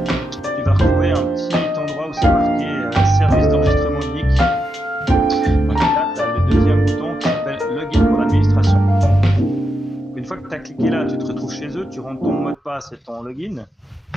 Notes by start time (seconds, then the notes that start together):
Already playing: C3 A#3 D4 D#4 F4 G4 C5
0.06 clap, closed hi-hat
0.10 snare
0.44 D5, shaker
0.66 G1
0.79 F3 A#3 D4 C5, kick, closed hi-hat
0.83 D#4 G4
1.15 closed hi-hat, shaker
1.50 D#5, snare, clap, closed hi-hat
1.88 closed hi-hat, shaker
2.17 G5
2.21 F3 A#3 D4 F5, kick, closed hi-hat
2.25 D#4 G4
2.58 shaker
2.92 G5, clap, closed hi-hat
2.96 G1, snare
3.29 D2 D3 C4 D#5, kick, shaker
3.34 F4 G4
3.42 A4
3.66 D5, kick, closed hi-hat
4.01 closed hi-hat, shaker
4.22 C2
4.36 F5, snare, clap, closed hi-hat
4.74 closed hi-hat, shaker
5.07 C4 D4 G5, kick, closed hi-hat
5.11 F4 A4
5.43 D2, kick, shaker
5.75 A#5, closed hi-hat
5.81 A5, snare, clap
6.16 D5, shaker
6.37 F1
6.49 G1 A3 D4, kick, closed hi-hat
6.53 A#3 F4 A4
6.87 closed hi-hat, shaker
7.21 snare, clap, closed hi-hat
7.26 D#5
7.59 A#4, shaker
7.93 A3 D4 F4, kick, closed hi-hat
7.99 A#3 A#4
8.29 G1, shaker
8.64 G2 G5, closed hi-hat
8.88 F5
9.01 G1 D5, shaker
9.23 snare
9.36 C3 A#3 D4 D#4
9.42 G4
10.78 C3 A#3 D4
10.83 D#4 F4
10.91 G4
12.21 F3 A#3 D4
12.25 D#4 G4